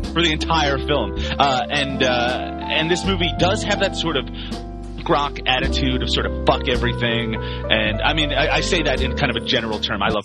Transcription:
Already playing: G3 B3 C4 D4 E4
0.03 C#2, brush sweep, snare, hi-hat pedal
0.39 E4
0.65 G4
0.94 B4
1.16 D2, brush sweep
1.23 C5
1.50 D5
1.78 E5
1.89 F3 A3
1.97 C4 E4
2.09 G5
2.28 brush sweep, snare, hi-hat pedal
2.38 F5
2.62 A5
2.90 G5
3.03 F#1, snare
3.21 F5
3.38 G1 F3 A3 B3, brush sweep
3.43 E4
3.49 E5
3.75 G5
4.51 F4, brush sweep, snare, hi-hat pedal
5.09 G4
5.58 E3 G3
5.63 C2 B3, brush sweep, snare
5.70 D4
6.23 C5
6.54 A#4
6.74 B1, brush sweep, snare, hi-hat pedal
6.83 B4
7.09 A4
7.35 B4
7.64 D5
7.85 G1, brush sweep
7.93 E5
8.21 D5
8.48 C5
8.60 G3 A3 C4
8.78 A#4
8.97 D2, brush sweep, snare, hi-hat pedal
9.05 B4
9.71 snare
10.05 G1 F3 A#3 A4
10.09 D4, brush sweep, snare

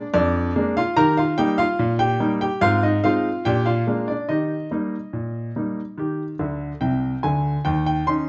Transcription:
Already playing: D4
0.14 F2 D4 D5
0.56 G#3 A#3 D4
0.77 F4 F5
0.97 D#3 G4 A#4 A#5
1.17 F4 F5
1.38 G3 A#3 D#4 G4 G5
1.58 F4 F5
1.79 A#2
1.99 G4 G5
2.20 G3 A#3 D#4
2.41 G4 G5
2.61 G#2 C4 F4 F5
2.83 D#4 D#5
3.04 G#3 C4 D#4 F4 F5
3.45 A#2 D4 G4 G5
3.66 F4 F5
3.87 G#3 A#3 D4
4.08 D4 D5
4.29 D#3 D#4 G4 D#5
4.71 G3 A#3 D#4
5.13 A#2
5.56 G3 A#3 D#4
5.98 D#3 G4
6.39 D2 D3
6.81 C2 C3 G5
7.23 D2 D3 G#5
7.65 D#2 D#3 G5
7.86 G5
8.07 D#3 C#4 D#4 C6

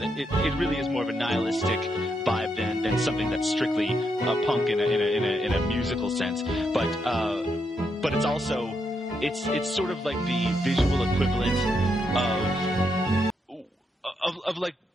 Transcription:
Already playing: A5
0.01 D2 A4
0.31 F#1 F#2 C#4 A4 C#5 F#5, taiko
0.64 F#2 F#4 A4
1.29 F#2 E4 F#4 A4
1.60 F#2 F#4 A4 C#5
1.93 F#2 F#4 A4
2.26 F#2 A4
2.58 F#2 E4 F#4 A4
2.90 B1 B2 D#4 F#4 B4
3.23 B2 D#4 F#4
3.87 B2 D#4 F#4
4.20 B2 F#4 G#4 B4
4.53 B2 D#4 F#4
4.85 B2 F#4
5.18 B2 D#4 F#4
5.50 E1 E2 B3 G#4 B4 E5, taiko
5.81 E2 E4 G#4
6.48 E2 D#4 E4 G#4, taiko
6.80 E2 E4 G#4 B4
7.12 E2 E4 G#4
7.45 E2 G#4
7.78 E2 G#3 E4 G#4
8.10 D2 A3 A4 D5 F5, cymbal swell
8.44 D2 F4 A4
9.10 D2 F4 A4
9.44 D2 A4 D5
9.77 D2 F4 A4
10.09 D2 F3 F4 A4 F5
10.13 A4
10.44 D2 F4 A4
10.75 F#1 F#2 F#3 F#4 F#5, taiko, sub drop
10.79 C#3 F#3 A3 C#4 F#4 A4 C#5
11.11 F#1 F#2
11.40 F#1 F#2 B3 B4 B5
11.63 A3 A4 A5
11.74 F#1 F#2
11.85 G#3 G#4 G#5
12.06 F#1 F#2 F#3 F#4 B4 F#5
12.39 F#1 F#2 A4
12.73 F#1 F#2 C#5
13.04 F#1 F#2 A3 A4 A5

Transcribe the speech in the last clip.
it, it really is more of a nihilistic vibe than than something that's strictly uh, punk in a in a in a in a musical sense. But uh, but it's also it's it's sort of like the visual equivalent of of of like